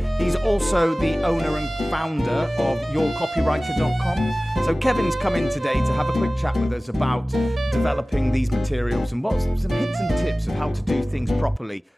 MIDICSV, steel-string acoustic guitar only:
0, 0, Header, 1, 2, 480
1, 0, Start_track
1, 0, Key_signature, -3, "minor"
1, 0, Tempo, 395778
1, 1206, Time_signature, 3, 2, 24, 8
1, 14025, End_track
2, 0, Start_track
2, 0, Title_t, "Steel-string acoustic guitar"
2, 0, Program_c, 0, 25
2, 240, Note_on_c, 0, 53, 83
2, 243, Note_on_c, 0, 60, 75
2, 248, Note_on_c, 0, 63, 86
2, 253, Note_on_c, 0, 69, 88
2, 377, Note_off_c, 0, 53, 0
2, 378, Note_off_c, 0, 60, 0
2, 381, Note_off_c, 0, 63, 0
2, 383, Note_off_c, 0, 69, 0
2, 723, Note_on_c, 0, 53, 68
2, 725, Note_on_c, 0, 60, 76
2, 728, Note_on_c, 0, 63, 85
2, 735, Note_on_c, 0, 69, 85
2, 859, Note_off_c, 0, 53, 0
2, 860, Note_off_c, 0, 60, 0
2, 862, Note_off_c, 0, 63, 0
2, 865, Note_off_c, 0, 69, 0
2, 1206, Note_on_c, 0, 50, 58
2, 1211, Note_on_c, 0, 59, 60
2, 1213, Note_on_c, 0, 53, 65
2, 1214, Note_on_c, 0, 67, 70
2, 1215, Note_on_c, 0, 62, 68
2, 1461, Note_off_c, 0, 50, 0
2, 1464, Note_off_c, 0, 59, 0
2, 1465, Note_off_c, 0, 53, 0
2, 1466, Note_off_c, 0, 62, 0
2, 1466, Note_off_c, 0, 67, 0
2, 1684, Note_on_c, 0, 50, 72
2, 1690, Note_on_c, 0, 53, 79
2, 1691, Note_on_c, 0, 59, 84
2, 1691, Note_on_c, 0, 62, 80
2, 1693, Note_on_c, 0, 67, 83
2, 1821, Note_off_c, 0, 50, 0
2, 1824, Note_off_c, 0, 53, 0
2, 1824, Note_off_c, 0, 59, 0
2, 1824, Note_off_c, 0, 62, 0
2, 1825, Note_off_c, 0, 67, 0
2, 2165, Note_on_c, 0, 50, 68
2, 2169, Note_on_c, 0, 53, 74
2, 2174, Note_on_c, 0, 59, 77
2, 2179, Note_on_c, 0, 62, 86
2, 2180, Note_on_c, 0, 67, 78
2, 2302, Note_off_c, 0, 50, 0
2, 2304, Note_off_c, 0, 53, 0
2, 2306, Note_off_c, 0, 59, 0
2, 2309, Note_off_c, 0, 62, 0
2, 2309, Note_off_c, 0, 67, 0
2, 2651, Note_on_c, 0, 56, 66
2, 2654, Note_on_c, 0, 53, 54
2, 2657, Note_on_c, 0, 62, 54
2, 2661, Note_on_c, 0, 65, 68
2, 2667, Note_on_c, 0, 70, 70
2, 2906, Note_off_c, 0, 56, 0
2, 2907, Note_off_c, 0, 53, 0
2, 2909, Note_off_c, 0, 62, 0
2, 2910, Note_off_c, 0, 65, 0
2, 2914, Note_off_c, 0, 70, 0
2, 3127, Note_on_c, 0, 53, 74
2, 3129, Note_on_c, 0, 56, 83
2, 3129, Note_on_c, 0, 62, 86
2, 3136, Note_on_c, 0, 65, 76
2, 3140, Note_on_c, 0, 70, 95
2, 3264, Note_off_c, 0, 53, 0
2, 3265, Note_off_c, 0, 56, 0
2, 3265, Note_off_c, 0, 62, 0
2, 3268, Note_off_c, 0, 65, 0
2, 3270, Note_off_c, 0, 70, 0
2, 3608, Note_on_c, 0, 53, 72
2, 3617, Note_on_c, 0, 56, 71
2, 3619, Note_on_c, 0, 62, 77
2, 3623, Note_on_c, 0, 65, 89
2, 3624, Note_on_c, 0, 70, 79
2, 3745, Note_off_c, 0, 53, 0
2, 3749, Note_off_c, 0, 56, 0
2, 3750, Note_off_c, 0, 62, 0
2, 3752, Note_off_c, 0, 65, 0
2, 3753, Note_off_c, 0, 70, 0
2, 4083, Note_on_c, 0, 50, 62
2, 4087, Note_on_c, 0, 57, 64
2, 4088, Note_on_c, 0, 60, 69
2, 4096, Note_on_c, 0, 66, 62
2, 4097, Note_on_c, 0, 69, 72
2, 4343, Note_off_c, 0, 50, 0
2, 4345, Note_off_c, 0, 57, 0
2, 4345, Note_off_c, 0, 60, 0
2, 4349, Note_off_c, 0, 66, 0
2, 4350, Note_off_c, 0, 69, 0
2, 4564, Note_on_c, 0, 50, 74
2, 4572, Note_on_c, 0, 57, 79
2, 4574, Note_on_c, 0, 60, 73
2, 4576, Note_on_c, 0, 66, 83
2, 4580, Note_on_c, 0, 69, 87
2, 4703, Note_off_c, 0, 50, 0
2, 4707, Note_off_c, 0, 57, 0
2, 4708, Note_off_c, 0, 60, 0
2, 4710, Note_off_c, 0, 66, 0
2, 4712, Note_off_c, 0, 69, 0
2, 5048, Note_on_c, 0, 50, 69
2, 5055, Note_on_c, 0, 57, 82
2, 5055, Note_on_c, 0, 66, 82
2, 5057, Note_on_c, 0, 60, 82
2, 5060, Note_on_c, 0, 69, 81
2, 5186, Note_off_c, 0, 50, 0
2, 5189, Note_off_c, 0, 57, 0
2, 5189, Note_off_c, 0, 66, 0
2, 5190, Note_off_c, 0, 60, 0
2, 5192, Note_off_c, 0, 69, 0
2, 5526, Note_on_c, 0, 48, 67
2, 5528, Note_on_c, 0, 53, 72
2, 5531, Note_on_c, 0, 60, 68
2, 5536, Note_on_c, 0, 62, 63
2, 5542, Note_on_c, 0, 67, 72
2, 5785, Note_off_c, 0, 48, 0
2, 5786, Note_off_c, 0, 53, 0
2, 5788, Note_off_c, 0, 60, 0
2, 5790, Note_off_c, 0, 62, 0
2, 5793, Note_off_c, 0, 67, 0
2, 6003, Note_on_c, 0, 48, 74
2, 6007, Note_on_c, 0, 60, 78
2, 6009, Note_on_c, 0, 53, 85
2, 6017, Note_on_c, 0, 62, 91
2, 6018, Note_on_c, 0, 67, 86
2, 6144, Note_off_c, 0, 48, 0
2, 6146, Note_off_c, 0, 60, 0
2, 6147, Note_off_c, 0, 53, 0
2, 6151, Note_off_c, 0, 62, 0
2, 6151, Note_off_c, 0, 67, 0
2, 6487, Note_on_c, 0, 48, 77
2, 6492, Note_on_c, 0, 60, 84
2, 6494, Note_on_c, 0, 53, 85
2, 6497, Note_on_c, 0, 62, 82
2, 6503, Note_on_c, 0, 67, 97
2, 6626, Note_off_c, 0, 48, 0
2, 6628, Note_off_c, 0, 60, 0
2, 6629, Note_off_c, 0, 53, 0
2, 6631, Note_off_c, 0, 62, 0
2, 6634, Note_off_c, 0, 67, 0
2, 6966, Note_on_c, 0, 48, 61
2, 6975, Note_on_c, 0, 55, 62
2, 6978, Note_on_c, 0, 58, 67
2, 6980, Note_on_c, 0, 63, 73
2, 6982, Note_on_c, 0, 67, 76
2, 7226, Note_off_c, 0, 48, 0
2, 7230, Note_off_c, 0, 55, 0
2, 7232, Note_off_c, 0, 58, 0
2, 7233, Note_off_c, 0, 63, 0
2, 7234, Note_off_c, 0, 67, 0
2, 7451, Note_on_c, 0, 48, 94
2, 7452, Note_on_c, 0, 55, 90
2, 7458, Note_on_c, 0, 58, 86
2, 7459, Note_on_c, 0, 63, 96
2, 7464, Note_on_c, 0, 67, 94
2, 7588, Note_off_c, 0, 48, 0
2, 7588, Note_off_c, 0, 55, 0
2, 7591, Note_off_c, 0, 58, 0
2, 7592, Note_off_c, 0, 63, 0
2, 7594, Note_off_c, 0, 67, 0
2, 7935, Note_on_c, 0, 48, 84
2, 7943, Note_on_c, 0, 55, 80
2, 7944, Note_on_c, 0, 58, 84
2, 7945, Note_on_c, 0, 63, 88
2, 7948, Note_on_c, 0, 67, 87
2, 8070, Note_off_c, 0, 48, 0
2, 8074, Note_off_c, 0, 55, 0
2, 8075, Note_off_c, 0, 58, 0
2, 8075, Note_off_c, 0, 63, 0
2, 8077, Note_off_c, 0, 67, 0
2, 8419, Note_on_c, 0, 48, 63
2, 8420, Note_on_c, 0, 55, 65
2, 8425, Note_on_c, 0, 58, 70
2, 8429, Note_on_c, 0, 67, 68
2, 8430, Note_on_c, 0, 63, 65
2, 8671, Note_off_c, 0, 48, 0
2, 8672, Note_off_c, 0, 55, 0
2, 8675, Note_off_c, 0, 58, 0
2, 8677, Note_off_c, 0, 63, 0
2, 8677, Note_off_c, 0, 67, 0
2, 8899, Note_on_c, 0, 48, 77
2, 8903, Note_on_c, 0, 55, 78
2, 8904, Note_on_c, 0, 58, 79
2, 8909, Note_on_c, 0, 63, 85
2, 8912, Note_on_c, 0, 67, 91
2, 9032, Note_off_c, 0, 48, 0
2, 9034, Note_off_c, 0, 55, 0
2, 9034, Note_off_c, 0, 58, 0
2, 9037, Note_off_c, 0, 63, 0
2, 9038, Note_off_c, 0, 67, 0
2, 9374, Note_on_c, 0, 48, 85
2, 9374, Note_on_c, 0, 55, 84
2, 9380, Note_on_c, 0, 58, 85
2, 9383, Note_on_c, 0, 63, 95
2, 9385, Note_on_c, 0, 67, 87
2, 9509, Note_off_c, 0, 48, 0
2, 9509, Note_off_c, 0, 55, 0
2, 9512, Note_off_c, 0, 58, 0
2, 9513, Note_off_c, 0, 63, 0
2, 9514, Note_off_c, 0, 67, 0
2, 9845, Note_on_c, 0, 51, 64
2, 9848, Note_on_c, 0, 55, 66
2, 9850, Note_on_c, 0, 63, 77
2, 9853, Note_on_c, 0, 60, 65
2, 9855, Note_on_c, 0, 68, 69
2, 10104, Note_off_c, 0, 51, 0
2, 10105, Note_off_c, 0, 55, 0
2, 10106, Note_off_c, 0, 63, 0
2, 10107, Note_off_c, 0, 60, 0
2, 10109, Note_off_c, 0, 68, 0
2, 10328, Note_on_c, 0, 51, 85
2, 10331, Note_on_c, 0, 60, 96
2, 10332, Note_on_c, 0, 55, 77
2, 10340, Note_on_c, 0, 68, 92
2, 10342, Note_on_c, 0, 63, 89
2, 10465, Note_off_c, 0, 51, 0
2, 10467, Note_off_c, 0, 55, 0
2, 10467, Note_off_c, 0, 60, 0
2, 10471, Note_off_c, 0, 68, 0
2, 10472, Note_off_c, 0, 63, 0
2, 10805, Note_on_c, 0, 51, 86
2, 10812, Note_on_c, 0, 60, 97
2, 10816, Note_on_c, 0, 55, 81
2, 10817, Note_on_c, 0, 68, 91
2, 10820, Note_on_c, 0, 63, 89
2, 10943, Note_off_c, 0, 51, 0
2, 10947, Note_off_c, 0, 60, 0
2, 10948, Note_off_c, 0, 55, 0
2, 10949, Note_off_c, 0, 68, 0
2, 10950, Note_off_c, 0, 63, 0
2, 11277, Note_on_c, 0, 53, 77
2, 11282, Note_on_c, 0, 60, 60
2, 11289, Note_on_c, 0, 63, 78
2, 11292, Note_on_c, 0, 69, 76
2, 11538, Note_off_c, 0, 53, 0
2, 11541, Note_off_c, 0, 60, 0
2, 11544, Note_off_c, 0, 63, 0
2, 11545, Note_off_c, 0, 69, 0
2, 11757, Note_on_c, 0, 60, 87
2, 11758, Note_on_c, 0, 53, 86
2, 11763, Note_on_c, 0, 63, 90
2, 11769, Note_on_c, 0, 69, 96
2, 11898, Note_off_c, 0, 53, 0
2, 11898, Note_off_c, 0, 60, 0
2, 11901, Note_off_c, 0, 63, 0
2, 11904, Note_off_c, 0, 69, 0
2, 12241, Note_on_c, 0, 53, 86
2, 12247, Note_on_c, 0, 60, 91
2, 12249, Note_on_c, 0, 63, 93
2, 12257, Note_on_c, 0, 69, 94
2, 12379, Note_off_c, 0, 53, 0
2, 12382, Note_off_c, 0, 60, 0
2, 12383, Note_off_c, 0, 63, 0
2, 12387, Note_off_c, 0, 69, 0
2, 12717, Note_on_c, 0, 50, 75
2, 12723, Note_on_c, 0, 53, 68
2, 12726, Note_on_c, 0, 59, 66
2, 12727, Note_on_c, 0, 62, 70
2, 12730, Note_on_c, 0, 67, 81
2, 12976, Note_off_c, 0, 50, 0
2, 12979, Note_off_c, 0, 53, 0
2, 12980, Note_off_c, 0, 59, 0
2, 12981, Note_off_c, 0, 62, 0
2, 12982, Note_off_c, 0, 67, 0
2, 13201, Note_on_c, 0, 50, 76
2, 13202, Note_on_c, 0, 53, 91
2, 13209, Note_on_c, 0, 59, 88
2, 13214, Note_on_c, 0, 62, 96
2, 13214, Note_on_c, 0, 67, 96
2, 13338, Note_off_c, 0, 50, 0
2, 13338, Note_off_c, 0, 53, 0
2, 13342, Note_off_c, 0, 59, 0
2, 13344, Note_off_c, 0, 62, 0
2, 13344, Note_off_c, 0, 67, 0
2, 13683, Note_on_c, 0, 50, 77
2, 13685, Note_on_c, 0, 53, 86
2, 13690, Note_on_c, 0, 59, 91
2, 13694, Note_on_c, 0, 62, 95
2, 13696, Note_on_c, 0, 67, 82
2, 13818, Note_off_c, 0, 50, 0
2, 13819, Note_off_c, 0, 53, 0
2, 13821, Note_off_c, 0, 59, 0
2, 13823, Note_off_c, 0, 62, 0
2, 13824, Note_off_c, 0, 67, 0
2, 14025, End_track
0, 0, End_of_file